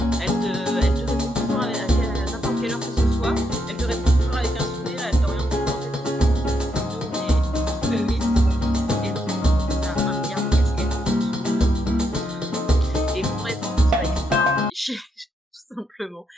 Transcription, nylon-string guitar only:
0.00 0.25 A#2 medium
0.00 0.16 A#3 medium
0.00 0.16 C#4 medium
0.00 0.17 F#4 medium
0.26 0.78 F#3 medium
0.26 0.63 A#3 soft
0.26 0.64 C#4 medium
0.26 0.64 G#4 medium
0.65 1.03 A#3 medium
0.65 1.03 C#4 medium
0.65 1.03 G#4 medium
0.81 1.33 C#3 medium
1.08 1.24 A#3 soft
1.08 1.24 C#4 soft
1.08 1.24 G#4 medium
1.35 1.86 A#2 medium
1.35 1.43 G#3 medium
1.35 1.43 C#4 medium
1.35 1.44 F4 medium
1.49 1.85 G#3 medium
1.49 1.85 C#4 medium
1.49 1.85 F4 medium
1.89 2.40 F2 medium
1.89 2.39 G#3 medium
1.89 2.39 C#4 medium
1.89 2.39 F4 medium
2.44 2.94 C3 medium
2.44 2.93 A#3 medium
2.44 2.93 E4 medium
2.44 2.93 G4 medium
2.97 3.48 G2 medium
2.97 3.19 A#3 medium
2.97 3.20 E4 soft
2.97 3.20 G4 medium
3.22 3.40 A#3 soft
3.22 3.40 E4 medium
3.22 3.41 G4 medium
3.49 4.01 F3 medium
3.49 3.75 C4 medium
3.49 3.75 F4 soft
3.49 3.76 A4 medium
3.88 4.12 C4 medium
3.88 4.12 F4 medium
3.88 4.12 A4 medium
4.04 4.55 C3 medium
4.19 4.41 C4 medium
4.19 4.41 F4 medium
4.19 4.41 A4 medium
4.43 4.53 C4 medium
4.43 4.53 F4 medium
4.43 4.53 A4 medium
4.59 5.10 F3 medium
4.59 4.81 C4 medium
4.59 4.81 F4 soft
4.59 4.82 A4 medium
4.84 5.10 C4 soft
4.84 5.10 F4 soft
4.84 5.11 A4 medium
5.13 5.64 C3 medium
5.27 5.49 C4 medium
5.27 5.49 F4 soft
5.27 5.49 A4 medium
5.51 6.01 C#4 medium
5.51 6.02 F4 medium
5.51 6.02 G#4 medium
5.67 6.17 C#3 medium
6.04 6.41 C#4 medium
6.04 6.42 F4 medium
6.04 6.42 G#4 medium
6.19 6.70 G#2 medium
6.45 6.68 C#4 medium
6.45 6.68 F4 medium
6.45 6.69 G#4 medium
6.73 7.25 G#2 medium
6.73 7.09 F#3 soft
6.73 7.10 C4 medium
6.73 7.10 D#4 medium
7.11 7.49 F#3 medium
7.11 7.49 C4 soft
7.11 7.50 D#4 medium
7.27 7.79 D#3 medium
7.53 7.76 F#3 medium
7.53 7.76 C4 soft
7.53 7.77 D#4 medium
7.81 8.33 G2 medium
7.81 8.07 D#3 medium
7.81 8.07 A#3 medium
7.81 8.07 C#4 medium
8.19 8.57 D#3 medium
8.19 8.57 A#3 medium
8.19 8.57 C#4 medium
8.34 8.86 G2 medium
8.61 8.84 D#3 medium
8.61 8.84 A#3 medium
8.61 8.85 C#4 medium
8.88 9.40 G#2 medium
8.88 9.14 F#3 soft
8.88 9.14 C#4 medium
8.88 9.15 D#4 medium
9.26 9.64 F#3 medium
9.26 9.64 C#4 soft
9.26 9.65 D#4 medium
9.41 9.94 D#3 medium
9.67 9.92 F#3 soft
9.67 9.92 C#4 medium
9.67 9.92 D#4 medium
9.95 10.48 C#3 medium
9.95 10.22 G#3 medium
9.95 10.22 C#4 medium
9.95 10.22 F4 medium
10.36 10.73 G#3 medium
10.36 10.73 C#4 medium
10.36 10.74 F4 medium
10.52 11.03 G#2 medium
10.78 11.01 G#3 medium
10.78 11.01 C#4 medium
10.78 11.01 F4 medium
11.05 11.57 C3 medium
11.05 11.42 G3 medium
11.05 11.42 A#3 medium
11.05 11.42 E4 medium
11.44 11.82 G3 medium
11.44 11.82 A#3 medium
11.44 11.82 E4 medium
11.60 12.11 G2 medium
11.86 12.02 G3 soft
11.86 12.03 A#3 soft
11.86 12.02 E4 medium
12.12 12.65 F3 medium
12.12 12.50 C4 medium
12.12 12.50 D#4 medium
12.12 12.50 A4 medium
12.52 12.90 C4 medium
12.52 12.90 D#4 medium
12.52 12.90 A4 medium
12.68 13.20 C3 medium
12.94 13.11 C4 medium
12.94 13.11 D#4 medium
12.94 13.11 A4 medium
13.21 13.74 G#2 medium
13.21 13.47 F#3 medium
13.21 13.47 C4 medium
13.21 13.48 D#4 medium
13.61 13.98 F#3 medium
13.61 13.99 C4 medium
13.61 13.99 D#4 medium
13.77 14.28 D#3 medium
14.01 14.18 F#3 soft
14.01 14.19 C4 soft
14.01 14.19 D#4 medium
14.30 14.70 C#3 medium
14.30 14.53 G#3 medium
14.30 14.53 C4 medium
14.30 14.54 F4 medium
14.56 14.70 G#3 medium
14.56 14.70 C4 medium
14.56 14.70 F4 medium

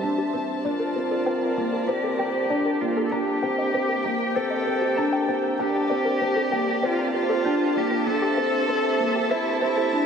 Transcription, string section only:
0.00 0.60 G4 medium
0.00 0.62 C5 medium
0.00 0.62 E5 medium
0.00 3.08 A5 medium
0.64 10.05 G4 medium
0.64 3.09 A#4 medium
0.64 3.09 D5 medium
3.12 8.03 A#3 medium
3.12 5.57 G5 medium
5.59 8.04 D5 medium
5.59 10.05 A5 medium
8.06 10.05 C5 medium
8.06 10.05 E5 medium

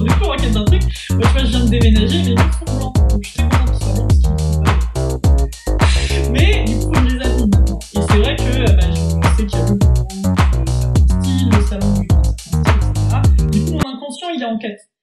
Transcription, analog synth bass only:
0.00 0.18 E2 medium
0.38 0.59 A1 loud
0.67 0.87 B1 loud
1.10 1.20 F#2 loud
1.38 1.49 B1 loud
1.53 1.83 B1 medium
1.96 2.46 F#2 medium
2.67 2.87 G#1 loud
2.95 3.16 G#1 loud
3.38 3.49 D#2 medium
3.67 3.77 G#1 medium
3.81 4.12 G#1 medium
4.24 4.75 D#2 medium
4.95 5.16 C2 loud
5.24 5.44 C#2 loud
5.67 5.77 G#1 medium
5.95 6.06 C#2 medium
6.10 6.40 C#2 medium
6.53 7.03 G#1 medium
7.24 7.44 B1 loud
7.53 7.73 A1 loud
7.96 8.06 E2 medium
8.24 8.34 A1 medium
8.39 8.69 A1 loud
8.81 9.32 E2 medium
9.53 9.73 A#1 loud
9.81 10.02 B1 loud
10.24 10.34 F#2 medium
10.53 10.63 B1 medium
10.67 10.97 B1 loud
11.10 11.61 F#2 medium
11.81 12.02 G#1 loud
12.10 12.30 G#1 loud
12.53 12.63 D#2 medium
12.81 12.91 G#1 loud
12.96 13.26 G#1 medium
13.39 13.83 D#2 medium

